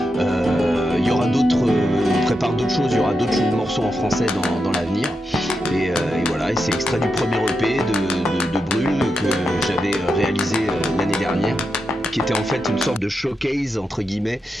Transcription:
Already playing: nylon-string guitar G3 B3
0.00 nylon-string guitar B3 E4 G4
0.14 nylon-string guitar B3 A4, muted nylon-string guitar stroke
0.28 nylon-string guitar B3 E4 B4
0.44 nylon-string guitar E2 B2 D3 G3 B3 D4 E4 A4
0.59 nylon-string guitar D3 G3 B3 E4 G#4
0.75 nylon-string guitar B3 G4, muted nylon-string guitar stroke
0.90 nylon-string guitar D3 G3 B3 E4 F#4
1.05 nylon-string guitar E2 B2 D3 G3 B3 E4 G4
1.20 nylon-string guitar D3 G3 B3 E4
1.35 nylon-string guitar B3, muted nylon-string guitar stroke
1.51 nylon-string guitar D3 G3 B3 E4 D5
1.67 nylon-string guitar E2 B2 E3 G3 B3 F#4
1.82 nylon-string guitar E3 G3 B3 F#4
1.97 nylon-string guitar B2 E3 G3 B3 F#4, muted nylon-string guitar stroke
2.05 nylon-string guitar B2 E3 G3 B3 F#4
2.09 nylon-string guitar B2 E3 G3 B3 F#4
2.13 nylon-string guitar E2 B2 E3 G3 B3 F#4
2.28 nylon-string guitar E2 B2 E3 G3 B3 F#4, muted nylon-string guitar stroke
2.43 nylon-string guitar E3 G3 B3 F#4
2.59 nylon-string guitar E3 G3 B3 F#4, muted nylon-string guitar stroke
2.74 nylon-string guitar E3 G3 B3 F#4
2.90 nylon-string guitar D3 A3 C4 F#4
3.05 nylon-string guitar A3 C4 F#4
3.21 nylon-string guitar D3 A3 C4 F#4, muted nylon-string guitar stroke
3.27 nylon-string guitar D3 A3 C4 F#4
3.31 nylon-string guitar D3 A3 C4 F#4
3.35 nylon-string guitar D3 A3 C4 F#4
3.51 nylon-string guitar D3 A3 C4 F#4, muted nylon-string guitar stroke
3.66 nylon-string guitar A3 C4 F#4
3.81 nylon-string guitar D3 A3 C4 F#4, muted nylon-string guitar stroke
3.97 nylon-string guitar A3 C4 F#4
4.11 nylon-string guitar G3 B3 E4, muted nylon-string guitar stroke
4.26 nylon-string guitar B3 E4, clap
4.34 nylon-string guitar G3 B3 E4
4.38 nylon-string guitar G3 B3 E4
4.42 nylon-string guitar G3 B3 E4, clap
4.57 nylon-string guitar B3 E4
4.72 nylon-string guitar G3 B3 E4, muted nylon-string guitar stroke, clap
4.87 nylon-string guitar B3 E4
5.03 muted nylon-string guitar stroke, clap
5.33 nylon-string guitar D3 F#3 A3 E4 F#4, muted nylon-string guitar stroke
5.49 nylon-string guitar F#3 A3 E4 F#4, clap
5.53 nylon-string guitar F#3 A3 F#4
5.57 nylon-string guitar F#3 E4 F#4
5.61 nylon-string guitar F#3 A3 E4 F#4
5.65 nylon-string guitar D3 F#3 A3 E4 F#4, clap
5.79 nylon-string guitar A3 E4 F#4
5.95 nylon-string guitar E2 B2 D3 G#3 B3 E4, muted nylon-string guitar stroke, clap
6.10 nylon-string guitar D3 G#3 B3 E4
6.26 muted nylon-string guitar stroke, clap
6.42 nylon-string guitar B4
6.56 nylon-string guitar A2 E3 A3 C4 E4 A4
6.72 nylon-string guitar A3 C4 E4 G4, clap
6.87 nylon-string guitar E3 A3 C4 E4, clap
7.02 nylon-string guitar A3 C4 E4 F#4
7.18 nylon-string guitar E4, muted nylon-string guitar stroke, clap
7.33 nylon-string guitar F#4
7.48 nylon-string guitar C4 G4, clap
7.64 nylon-string guitar A3 C4 E4
7.78 nylon-string guitar G3 B3 E4 A4
7.94 nylon-string guitar B3 E4, clap
8.10 nylon-string guitar G3 B3 E4, clap
8.25 nylon-string guitar B3 E4 B4
8.41 muted nylon-string guitar stroke, clap
8.71 nylon-string guitar G3, clap
8.85 nylon-string guitar B3 E4
9.01 nylon-string guitar B2 A4, muted nylon-string guitar stroke
9.17 nylon-string guitar D#3 A3 B3 F#4, clap
9.23 nylon-string guitar D#3 A3 B3 F#4 C5
9.27 nylon-string guitar D#3 A3 B3 F#4
9.32 nylon-string guitar B2 D#3 A3 B3 F#4, clap
9.47 nylon-string guitar D#3 A3 B3 F#4 B4, clap
9.53 nylon-string guitar D#3 A3 B3 F#4
9.57 nylon-string guitar D#3 A3 B3 F#4
9.62 nylon-string guitar B2 D#3 A3 B3 F#4 B4, clap
9.78 nylon-string guitar A3 B3 F#4
9.93 nylon-string guitar D#3 A4, muted nylon-string guitar stroke, clap
10.08 nylon-string guitar A3 B3 F#4 G4
10.23 nylon-string guitar E2, muted nylon-string guitar stroke
10.39 nylon-string guitar B2 E3 G3 B3 E4, clap
10.45 nylon-string guitar B2 E3 G3 B3 E4
10.49 nylon-string guitar B2 E3 G3 B3 E4
10.54 nylon-string guitar E2 B2 E3 G3 B3 E4, clap
10.69 nylon-string guitar B2 E3 G3 B3 E4 F#4
10.75 nylon-string guitar B2 E3 G3 B3 E4
10.80 nylon-string guitar B2 E3 G3 B3 E4
10.84 nylon-string guitar E2 B2 E3 G3 B3 E4 G4, clap
10.99 nylon-string guitar E3 G3 B3 E4, clap
11.14 nylon-string guitar G3 B4, muted nylon-string guitar stroke, clap
11.30 nylon-string guitar E3 G3 B3 E4
11.44 nylon-string guitar A2 E3 A3 C4 E4
11.60 nylon-string guitar A3 C4 E4, clap
11.74 clap
11.91 nylon-string guitar A3 C4 E4
12.05 muted nylon-string guitar stroke, clap
12.21 nylon-string guitar A3 C4 E4 C5
12.35 nylon-string guitar A3, clap
12.51 nylon-string guitar A3 C4 E4
12.66 nylon-string guitar G3 B3 E4
12.81 nylon-string guitar B3 E4, clap

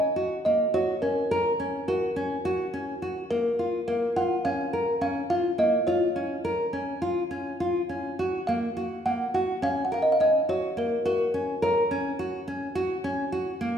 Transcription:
Already playing: kalimba D#5
0.16 nylon-string guitar F#4
0.45 nylon-string guitar A#3, kalimba D#5
0.74 nylon-string guitar F#4, kalimba C#5
1.02 nylon-string guitar C#4, kalimba A#4
1.31 nylon-string guitar A#4
1.60 nylon-string guitar C#4
1.88 nylon-string guitar F#4, kalimba A#4
2.16 nylon-string guitar C#4
2.45 nylon-string guitar F#4
2.74 nylon-string guitar C#4
3.02 nylon-string guitar F#4
3.31 nylon-string guitar A#3, kalimba A#4
3.59 nylon-string guitar F4
3.88 nylon-string guitar A#3, kalimba A#4
4.16 nylon-string guitar F4, kalimba F#5
4.45 nylon-string guitar C#4, kalimba F5
4.73 nylon-string guitar A#4
5.01 nylon-string guitar C#4, kalimba F5
5.30 nylon-string guitar F4, kalimba F5
5.58 nylon-string guitar A#3, kalimba D#5
5.87 nylon-string guitar F4, kalimba C#5
6.16 nylon-string guitar C#4
6.45 nylon-string guitar A#4
6.73 nylon-string guitar C#4
7.02 nylon-string guitar F4
7.31 nylon-string guitar C#4
7.60 nylon-string guitar F4
7.89 nylon-string guitar C#4
8.19 nylon-string guitar F#4
8.47 nylon-string guitar A#3, kalimba F5
8.77 nylon-string guitar F#4
9.06 nylon-string guitar A#3, kalimba F#5
9.34 nylon-string guitar F#4, kalimba F#5
9.62 nylon-string guitar C#4, kalimba F5
9.85 kalimba F#5
9.92 nylon-string guitar A#4, kalimba F5
10.02 kalimba D#5
10.12 kalimba F5
10.20 nylon-string guitar C#4, kalimba D#5
10.49 nylon-string guitar F#4, kalimba C#5
10.77 nylon-string guitar A#3, kalimba A#4
11.05 nylon-string guitar F#4, kalimba A#4
11.34 nylon-string guitar C#4
11.62 nylon-string guitar A#4, kalimba C#5
11.91 nylon-string guitar C#4
12.19 nylon-string guitar F#4
12.48 nylon-string guitar C#4
12.75 nylon-string guitar F#4
13.04 nylon-string guitar C#4
13.32 nylon-string guitar F#4
13.61 nylon-string guitar A#3

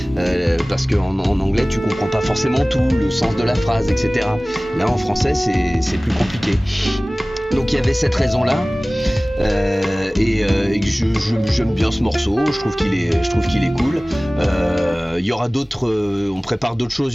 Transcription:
Already playing: upright bass C2, tine electric piano A#3 D4 E4 G4
0.15 muted upright bass stroke
0.26 upright bass D2, closed hi-hat
0.47 kick
0.59 upright bass C2, cross-stick, closed hi-hat
0.92 upright bass E1, kick, cross-stick, closed hi-hat
1.24 upright bass F1, kick, closed hi-hat
1.57 tine electric piano A3 C4 E4 G4, alto saxophone A4, closed hi-hat
1.90 cross-stick, closed hi-hat
2.13 muted upright bass stroke
2.23 upright bass E1, tine electric piano A3 C4 E4 A4, closed hi-hat
2.56 alto saxophone C5, kick, closed hi-hat
2.78 muted upright bass stroke, kick
2.90 upright bass F1, alto saxophone A#4, kick, closed hi-hat
3.22 upright bass A1, tine electric piano F3 C4 E4 C5, alto saxophone A4, cross-stick, closed hi-hat
3.55 upright bass G#1, alto saxophone A#4, closed hi-hat
3.88 upright bass A1, tine electric piano B3 C4 E4 G4, alto saxophone B4, kick, closed hi-hat
4.22 closed hi-hat
4.46 alto saxophone A4
4.54 cross-stick, closed hi-hat
4.87 upright bass G1, tine electric piano A3 C4 E4 F#4, alto saxophone F#4, closed hi-hat
5.20 upright bass D2, kick, closed hi-hat
5.43 muted upright bass stroke
5.52 upright bass E2, tine electric piano A3 C4 E4 F#4, kick, closed hi-hat
5.74 kick
5.86 upright bass D2, snare, closed hi-hat
6.10 snare
6.19 upright bass F#1, snare, closed hi-hat
6.43 snare
6.52 upright bass G1, kick, closed hi-hat
6.85 tine electric piano A3 B3 D4 F#4, alto saxophone G4, closed hi-hat
7.08 alto saxophone A4
7.18 cross-stick, closed hi-hat
7.50 upright bass E1, tine electric piano A3 B3 D4 A4, alto saxophone B4, closed hi-hat
7.84 kick, closed hi-hat
8.06 muted upright bass stroke, kick
8.18 upright bass F#1, alto saxophone E5, kick, closed hi-hat
8.50 tine electric piano B2 A3 D4 F#4, alto saxophone D5, cross-stick, closed hi-hat
8.83 alto saxophone C5, closed hi-hat
9.06 upright bass A1
9.16 upright bass E1, kick, closed hi-hat
9.50 alto saxophone A#4, closed hi-hat
9.83 cross-stick, closed hi-hat
10.15 upright bass G1, tine electric piano G3 A3 C#4 E4, closed hi-hat
10.48 upright bass A1, tine electric piano G3 A3 C#4 E4, kick, closed hi-hat
10.71 muted upright bass stroke
10.82 upright bass C#2, closed hi-hat
11.02 kick
11.14 upright bass A1, tine electric piano A4, cross-stick, closed hi-hat
11.36 tine electric piano C#5
11.47 upright bass C#2, kick, cross-stick, closed hi-hat
11.69 tine electric piano A4
11.79 upright bass D2, tine electric piano F3 A3 C4 E4, kick, closed hi-hat
12.14 alto saxophone F4, closed hi-hat
12.37 alto saxophone G4
12.46 cross-stick, closed hi-hat
12.79 upright bass A1, alto saxophone A4, closed hi-hat
13.09 alto saxophone E4 F4, kick, closed hi-hat
13.34 muted upright bass stroke, kick
13.44 upright bass C2, tine electric piano F3 A3 C4 F4, kick, closed hi-hat
13.74 alto saxophone F4, closed hi-hat
13.79 upright bass E2, alto saxophone E4, cross-stick
14.10 upright bass C#2, tine electric piano F3 A3 C4 G4, alto saxophone D4, closed hi-hat
14.44 upright bass D2, kick, closed hi-hat
14.78 closed hi-hat

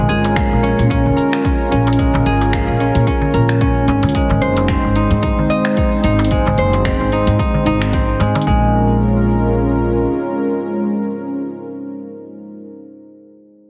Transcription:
Already playing: harp G#3 C4 D#4, analog synth pad G#3 C#4 F4 A#4
0.09 upright bass G#1, harp G#4, open hi-hat, shaker
0.24 open hi-hat, darbuka ka, darbuka tek, shaker
0.36 harp A#3, finger snap, kick, open hi-hat, shaker
0.51 upright bass A#1, darbuka ka
0.63 harp C#4, open hi-hat, shaker
0.79 upright bass A#2, open hi-hat, shaker
0.90 harp C#4, kick, open hi-hat, shaker
1.06 upright bass F1, darbuka dum
1.17 harp A#4, open hi-hat, shaker
1.33 finger snap, open hi-hat, darbuka ka, shaker
1.44 harp C#4, kick, open hi-hat, shaker
1.71 upright bass A#1, harp C#4, open hi-hat, shaker
1.87 open hi-hat, darbuka ka, darbuka tek, shaker
1.93 open hi-hat
1.99 harp G#3, kick, open hi-hat, shaker
2.14 upright bass A#1, darbuka tek, darbuka dum
2.26 upright bass G#1, harp G#4, open hi-hat, shaker
2.41 open hi-hat, darbuka ka, darbuka tek, shaker
2.53 harp A#3, finger snap, kick, open hi-hat, shaker
2.67 upright bass A#1, darbuka ka
2.80 harp C#4, open hi-hat, shaker
2.95 upright bass A#2, open hi-hat, shaker
3.07 harp C#4, kick, open hi-hat, shaker
3.22 darbuka dum
3.34 upright bass A#1, harp A#4, open hi-hat, shaker
3.49 finger snap, open hi-hat, shaker
3.61 harp C#4, kick, open hi-hat, shaker
3.88 upright bass G#1, harp C#4, open hi-hat, darbuka ka, darbuka tek, shaker
4.03 upright bass C#2, open hi-hat, darbuka tek, darbuka dum, shaker
4.09 open hi-hat
4.14 analog synth pad G#3 C4 D#4 C5, harp G#3, kick, open hi-hat, shaker
4.29 upright bass G#1, darbuka tek, darbuka dum
4.42 upright bass F#1, harp C5, open hi-hat, shaker
4.57 open hi-hat, darbuka ka, darbuka tek, shaker
4.68 harp C4, finger snap, kick, open hi-hat, shaker
4.84 upright bass G#1, darbuka ka
4.96 harp D#4, open hi-hat, shaker
5.11 upright bass G#2, open hi-hat, shaker
5.22 harp D#4, kick, open hi-hat, shaker
5.38 upright bass D#2, darbuka dum
5.50 harp D#5, open hi-hat, shaker
5.65 finger snap, open hi-hat, darbuka ka, shaker
5.77 harp D#4, kick, open hi-hat, shaker
6.04 upright bass G#1, harp D#4, open hi-hat, shaker
6.19 open hi-hat, darbuka ka, darbuka tek, shaker
6.25 open hi-hat
6.31 harp G#3, kick, open hi-hat, shaker
6.46 upright bass G#1, darbuka tek, darbuka dum
6.58 upright bass F#1, harp C5, open hi-hat, shaker
6.73 open hi-hat, darbuka ka, darbuka tek, shaker
6.85 harp C4, finger snap, kick, open hi-hat, shaker
7.00 upright bass G#1, darbuka ka
7.12 harp D#4, open hi-hat, shaker
7.27 upright bass G#2, open hi-hat, shaker
7.39 harp D#4, kick, open hi-hat, shaker
7.54 darbuka dum
7.65 upright bass G#1, harp D#4, open hi-hat, shaker
7.82 finger snap, open hi-hat, shaker
7.93 harp C4, kick, open hi-hat, shaker
8.20 upright bass G#2, harp G#3, open hi-hat, darbuka ka, darbuka tek, shaker
8.35 open hi-hat, darbuka tek, darbuka dum, shaker
8.41 open hi-hat
8.47 upright bass A#1, harp G#3, analog synth pad G#3 C#4 F4 A#4, kick

